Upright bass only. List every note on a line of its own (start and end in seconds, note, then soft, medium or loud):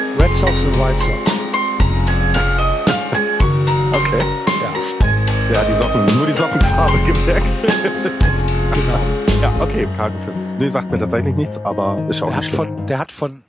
0.20 1.09 F1 loud
1.80 2.70 F1 loud
3.40 4.30 F#1 medium
5.01 5.90 G#1 loud
6.61 7.50 F1 loud
8.21 9.10 F1 loud
9.29 9.53 G#1 medium
9.56 9.80 G1 medium